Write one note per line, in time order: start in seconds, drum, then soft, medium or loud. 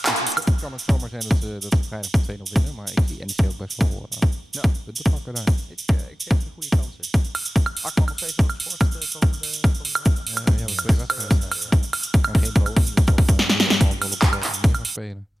0.06 clap loud
0.06 closed hi-hat loud
0.06 ride medium
0.06 cabasa medium
0.06 high woodblock soft
0.16 closed hi-hat medium
0.16 cabasa soft
0.27 closed hi-hat medium
0.27 open hi-hat loud
0.32 closed hi-hat medium
0.37 closed hi-hat medium
0.37 cabasa medium
0.37 high woodblock medium
0.42 closed hi-hat medium
0.47 kick loud
0.47 cabasa medium
0.58 cabasa soft
0.79 cabasa medium
0.89 kick loud
0.89 cabasa medium
1.00 cabasa soft
1.21 cabasa medium
1.31 kick loud
1.31 cabasa medium
1.41 cabasa soft
1.62 cabasa medium
1.72 kick loud
1.72 cabasa medium
1.83 cabasa soft
2.03 cabasa medium
2.14 kick loud
2.14 cabasa medium
2.24 cabasa soft
2.46 cabasa medium
2.56 kick loud
2.56 cabasa medium
2.66 cabasa soft
2.87 cabasa medium
2.97 kick loud
2.97 cabasa medium
3.08 cabasa soft
3.29 cabasa medium
3.38 kick loud
3.38 cabasa medium
3.50 cabasa soft
3.70 cabasa medium
3.81 kick loud
3.81 cabasa medium
3.91 cabasa soft
4.12 cabasa medium
4.22 kick loud
4.22 cabasa medium
4.32 cabasa soft
4.53 cabasa medium
4.64 kick loud
4.64 cabasa medium
4.74 cabasa soft
4.96 cabasa medium
5.05 kick loud
5.05 cabasa medium
5.16 cabasa soft
5.36 cabasa medium
5.47 kick loud
5.47 cabasa medium
5.58 cabasa soft
5.78 cabasa medium
5.88 kick loud
5.88 cabasa medium
5.99 cabasa soft
6.20 cabasa medium
6.31 kick loud
6.31 cabasa medium
6.40 cabasa soft
6.62 cabasa medium
6.72 kick loud
6.72 cabasa medium
6.82 cabasa soft
7.03 cabasa medium
7.14 kick loud
7.14 closed hi-hat medium
7.14 cabasa medium
7.24 closed hi-hat soft
7.24 cabasa soft
7.35 open hi-hat loud
7.35 high woodblock soft
7.45 closed hi-hat medium
7.45 cabasa medium
7.56 kick loud
7.56 closed hi-hat medium
7.56 cabasa medium
7.66 closed hi-hat soft
7.66 cabasa soft
7.66 high woodblock medium
7.77 open hi-hat loud
7.87 closed hi-hat medium
7.87 cabasa medium
7.97 kick loud
7.97 closed hi-hat medium
7.97 cabasa medium
8.08 closed hi-hat soft
8.08 cabasa soft
8.08 high woodblock soft
8.18 open hi-hat loud
8.29 closed hi-hat medium
8.29 cabasa medium
8.39 kick loud
8.39 closed hi-hat medium
8.39 cabasa medium
8.49 closed hi-hat soft
8.49 cabasa soft
8.49 high woodblock soft
8.60 open hi-hat loud
8.70 closed hi-hat medium
8.70 cabasa medium
8.81 kick loud
8.81 closed hi-hat medium
8.81 cabasa medium
8.81 high woodblock medium
8.91 closed hi-hat soft
8.91 cabasa soft
9.02 open hi-hat loud
9.11 closed hi-hat medium
9.11 cabasa medium
9.22 kick loud
9.22 closed hi-hat medium
9.22 cabasa medium
9.22 high woodblock soft
9.33 closed hi-hat soft
9.33 cabasa soft
9.43 open hi-hat loud
9.53 closed hi-hat medium
9.53 cabasa medium
9.64 kick loud
9.64 closed hi-hat medium
9.64 cabasa medium
9.64 high woodblock soft
9.74 closed hi-hat soft
9.74 cabasa soft
9.85 open hi-hat loud
9.95 closed hi-hat medium
9.95 cabasa medium
9.95 high woodblock medium
10.05 kick loud
10.05 closed hi-hat medium
10.05 cabasa medium
10.16 closed hi-hat soft
10.16 cabasa soft
10.27 open hi-hat loud
10.37 closed hi-hat medium
10.37 cabasa medium
10.37 high woodblock soft
10.47 kick loud
10.47 closed hi-hat medium
10.47 cabasa medium
10.58 closed hi-hat soft
10.58 cabasa soft
10.68 open hi-hat loud
10.78 closed hi-hat medium
10.78 cabasa medium
10.78 high woodblock soft
10.89 kick loud
10.89 closed hi-hat soft
10.89 cabasa medium
10.99 closed hi-hat soft
10.99 cabasa soft
11.10 open hi-hat loud
11.10 high woodblock medium
11.20 closed hi-hat medium
11.20 cabasa medium
11.31 kick loud
11.31 closed hi-hat medium
11.31 cabasa medium
11.41 closed hi-hat soft
11.41 cabasa soft
11.52 open hi-hat loud
11.52 high woodblock soft
11.62 closed hi-hat medium
11.62 cabasa medium
11.72 kick loud
11.72 closed hi-hat medium
11.72 cabasa medium
11.83 closed hi-hat soft
11.83 cabasa soft
11.93 open hi-hat loud
11.93 high woodblock soft
12.03 closed hi-hat medium
12.03 cabasa medium
12.14 kick loud
12.14 closed hi-hat medium
12.14 cabasa medium
12.24 closed hi-hat soft
12.24 cabasa soft
12.24 high woodblock medium
12.35 kick loud
12.35 open hi-hat loud
12.45 closed hi-hat medium
12.45 cabasa medium
12.56 kick loud
12.56 closed hi-hat medium
12.56 cabasa medium
12.66 closed hi-hat soft
12.66 cabasa soft
12.66 high woodblock soft
12.77 kick loud
12.77 open hi-hat loud
12.87 closed hi-hat medium
12.87 cabasa medium
12.97 kick loud
12.97 closed hi-hat medium
12.97 cabasa medium
13.07 kick medium
13.07 closed hi-hat soft
13.07 cabasa soft
13.07 high woodblock soft
13.18 kick loud
13.18 open hi-hat loud
13.29 kick medium
13.29 closed hi-hat medium
13.29 cabasa medium
13.39 snare medium
13.49 snare medium
13.60 snare medium
13.70 snare medium
13.81 kick loud
13.81 closed hi-hat loud
13.81 cabasa medium
13.91 closed hi-hat soft
13.91 cabasa soft
14.02 open hi-hat loud
14.02 high woodblock soft
14.12 closed hi-hat soft
14.12 cabasa medium
14.22 kick loud
14.22 clap loud
14.22 closed hi-hat loud
14.22 cabasa medium
14.33 closed hi-hat soft
14.33 cabasa soft
14.33 high woodblock medium
14.43 clap soft
14.43 open hi-hat loud
14.54 closed hi-hat soft
14.54 cabasa medium
14.64 kick loud
14.64 closed hi-hat medium
14.64 cabasa medium
14.74 closed hi-hat soft
14.74 cabasa soft
14.74 high woodblock soft
14.85 open hi-hat loud